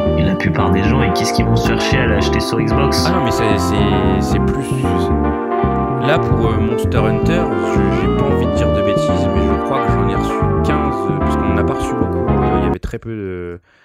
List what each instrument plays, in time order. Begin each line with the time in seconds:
Already playing: alto saxophone D5
0.05 slap bass D#2, tine electric piano A#3 D4 F4 G4
0.46 slap bass D#3
0.58 slap bass F2, tine electric piano A#3 D4 F4 G4
0.85 slap bass D2
0.99 tine electric piano A#3 D4 F4 G4
1.12 tine electric piano C5 F5
1.38 slap bass A#1, tine electric piano A4 D5
1.52 tine electric piano F4 A#4
1.64 slap bass A1, tine electric piano A3 C#4 E4 G4
1.78 tine electric piano A3 C#4 E4 G4
1.91 slap bass G1
2.06 slap bass D#2
2.17 slap bass D2, tine electric piano C4 E4 F4 F#4
2.25 tine electric piano G4
2.59 slap bass D3
2.71 slap bass D2, tine electric piano C4 E4 F4 G4
2.98 slap bass E2
3.11 tine electric piano C4 E4 F4 G4
3.38 tine electric piano C4 E4 F4 G4
3.51 slap bass F2
3.77 slap bass C#2, tine electric piano B3 D#4 F4 G#4
3.91 tine electric piano B3 D#4 F4 G#4
4.04 slap bass C#2
4.30 slap bass C2, tine electric piano A#3 D4 F4 G4
4.71 slap bass C3
4.83 slap bass F2, tine electric piano A#3 D4 F4 G4
5.10 slap bass D2
5.24 tine electric piano A#3 D4 F4 G4
5.51 tine electric piano A#3 D4 F4 F#4
5.58 tine electric piano G4
5.63 slap bass C2
5.90 slap bass C3
6.03 tine electric piano A#3 D4 F4 G4
6.16 slap bass A#2
6.31 slap bass F#1
6.42 slap bass F1, tine electric piano A3 C4 E4 F4
6.50 tine electric piano G4
6.71 alto saxophone A4
6.84 slap bass F2
6.95 slap bass F1, tine electric piano A3 C4 E4 G4, alto saxophone G4
7.23 slap bass A1
7.37 tine electric piano A3 C4 E4 G4
7.51 alto saxophone F4
7.63 tine electric piano A3 C4 E4 F4
7.71 tine electric piano G4
7.76 slap bass C2, alto saxophone E4
7.91 alto saxophone G#4
8.02 slap bass A#1, tine electric piano G#3 C#4 D4 F#4
8.16 tine electric piano G#3 C#4 D4 F#4
8.29 slap bass E2, alto saxophone A#4
8.44 alto saxophone D5
8.55 slap bass D#2, tine electric piano A#3 D4 F4 G4
8.96 slap bass D#3
9.08 slap bass F2, tine electric piano A#3 D4 F4 G4
9.35 slap bass D2
9.49 tine electric piano A#3 D4 F4 G4
9.75 tine electric piano A#3 D4 F4 G4
9.88 slap bass A#1
10.14 slap bass A1, tine electric piano A3 C#4 E4 G4
10.29 tine electric piano A3 C#4 E4 G4
10.42 slap bass G1
10.56 slap bass D#2
10.68 slap bass D2, tine electric piano C4 E4 F4 G4
11.09 slap bass D3
11.20 slap bass D2, tine electric piano C4 E4 F4 G4
11.48 slap bass E2
11.75 tine electric piano D4 G4
11.89 tine electric piano E4 A4
12.01 slap bass F2
12.15 tine electric piano G4 C5
12.27 slap bass C#2, tine electric piano B3 D#4 F4 G#4
12.41 tine electric piano B3 D#4 F4 G#4
12.54 slap bass C#2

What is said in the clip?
La plupart des gens, et qu'est-ce qu'ils vont se faire chier à l'acheter sur Xbox? Ah non, mais c'est- c'est c'est plus. Là, pour euh, Monster Hunter, je j'ai pas envie de dire de bêtises, mais je crois que j'en ai reçu 15, euh, parce qu'on n'a pas reçu beaucoup. euh, Il y avait très peu, de,